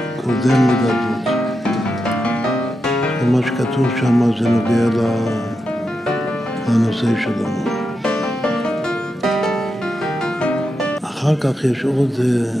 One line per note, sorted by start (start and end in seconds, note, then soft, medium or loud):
0.00 0.14 D#3 medium
0.00 0.47 F4 medium
0.00 0.47 D5 medium
0.29 0.48 C3 medium
0.49 0.68 D3 loud
0.49 0.73 G4 medium
0.49 1.25 F5 medium
0.69 0.88 C3 loud
0.88 1.13 A#2 medium
0.88 1.12 F4 medium
1.26 1.50 C3 medium
1.26 2.03 D#4 medium
1.26 1.51 D#5 medium
1.65 1.85 A2 loud
1.65 1.90 G5 medium
1.85 2.05 G2 medium
2.05 2.24 A2 loud
2.05 2.82 D4 medium
2.05 2.30 F5 medium
2.25 2.44 A#2 loud
2.44 2.69 C3 medium
2.44 2.69 D#5 medium
2.84 3.03 C#3 loud
2.84 4.40 C#4 loud
2.84 4.40 C#5 medium
3.03 3.28 D#3 medium
3.43 3.63 C3 medium
3.65 3.84 C#3 medium
3.84 4.03 C3 medium
4.05 4.29 A#2 medium
4.45 6.01 G2 medium
4.45 4.65 D4 medium
4.45 6.02 D5 medium
4.65 4.84 C4 medium
4.86 5.05 A#3 medium
5.05 5.24 C4 medium
5.26 5.51 D4 medium
5.66 5.85 D#4 medium
5.87 6.06 F4 medium
6.06 7.22 D3 medium
6.06 6.25 F#4 medium
6.06 7.22 D5 medium
6.27 6.46 D4 medium
6.46 6.65 C4 medium
6.67 6.85 A#3 medium
6.87 7.05 A3 medium
7.06 7.25 C4 medium
7.26 7.45 D4 medium
7.45 7.64 C4 medium
7.66 7.90 G3 medium
7.66 7.90 A#3 medium
7.66 7.90 A#4 medium
8.04 8.29 A3 medium
8.04 8.24 D4 loud
8.04 8.29 C5 medium
8.23 8.43 C4 medium
8.44 9.20 A#3 medium
8.44 8.63 D4 medium
8.44 9.20 D5 medium
8.65 8.83 D#4 medium
8.84 9.08 F4 loud
9.23 9.99 G3 loud
9.23 9.42 G4 loud
9.23 10.76 D#5 medium
9.43 9.67 A4 medium
9.82 10.01 F4 medium
10.01 10.26 D#3 medium
10.01 10.20 G4 medium
10.21 10.40 F4 loud
10.41 10.98 C3 medium
10.41 10.65 D#4 loud
10.80 10.98 D4 medium
10.80 10.98 D5 medium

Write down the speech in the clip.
קודם לגדלות. אז כל מה שכתוב שם זה נוגע לנושא שלנו. אחר כך יש עוד,